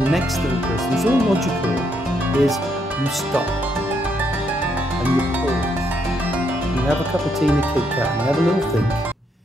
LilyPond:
<<
  \new Staff \with { instrumentName = "Mandolin" } { \time 4/4 \key g \minor \tempo 4 = 210 a''8 f''8 c''8 a'8 a'8 bes'8 c''8 cis''8 | c''8 bes'8 a'8 g'8 a'8 bes'8 c''8 cis''8 | d''8 g''8 r4 d''8 e''8 g''8 a''8 | bes''8 c'''8 a''8 aes''8 g''8 a''8 bes''8 aes''8 |
a''8 bes''8 c'''8 cis'''8 c'''8 bes''8 a''8 g''8 | a''8 bes''8 g''8 e''8 f''8 d''8 c''8 b'8 | bes'8 g'8 r4 g''8 bes''4 a''8 | g''8 f''4. r4 g''8 c'''8 | }
  \new Staff \with { instrumentName = "Resonator guitar played with a steel bar" } { \time 4/4 \key g \minor r1 | r1 | r1 | r1 |
r1 | r1 | d''1~ | d''1 | }
  \new Staff \with { instrumentName = "Five-string banjo" } { \time 4/4 \key g \minor a4 a8 f'8 g'8 f'8 a8 f'8 | f'8 a8 f'8 g'8 f'8 a8 f'8 g'8 | g8 d'8 g8 d'8 g'8 d'8 g8 d'8 | g8 d'8 g8 d'8 g'8 d'8 g8 d'8 |
f8 c'8 f'8 g'8 c'8 f'8 g'8 f'8 | f'8 a8 f'8 g'8 f'8 a8 f'8 g'8 | g8 d'8 g8 d'8 g'8 d'8 g8 d'8 | g8 d'8 g'8 d'8 d'8 g'8 d'8 g8 | }
  \new Staff \with { instrumentName = "Steel-string acoustic guitar" } { \time 4/4 \key g \minor << { r4 <f a c' f'>8 <c' f'>8 r4 <f a c' f'>8 <c' f'>8 | r4 <f a c' f'>8 <c' f'>8 r4 <f a c' f'>8 <c' f'>8 | r4 <g bes d' g'>8 <d' g'>8 r4 <g bes d' g'>8 <d' g'>8 | r4 <g bes d' g'>8 <d' g'>8 r4 <g bes d' g'>8 <d' g'>8 |
r4 <f a c' f'>8 <c' f'>8 r4 <f a c' f'>8 <c' f'>8 | r4 <f a c' f'>8 <c' f'>8 r4 <f a c' f'>4 | r4 <g bes d' g'>4 r4 <g bes d' g'>4 | r4 <g bes d' g'>4 r2 | } \\ { f,2 c2 | f,2 c2 | g,2 d2 | g,2 d2 |
f,2 c2 | f,2 c2 | g,2 d2 | g,2 a,4 bes,4 | } >> }
  \new Staff \with { instrumentName = "Upright bass" } { \clef bass \time 4/4 \key g \minor f,,2 c,2 | f,,2 bes,,4 a,,4 | g,,2 d,2 | g,,4 bes,,4 a,,4 g,,4 |
f,,2 c,2 | f,,2 bes,,4 a,,4 | g,,2 d,2 | g,,2 a,,4 bes,,4 | }
>>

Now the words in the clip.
next thing, Chris, and it's all logical, is you stop and you pause and you have a cup of tea and a Kit Kat and you have a little think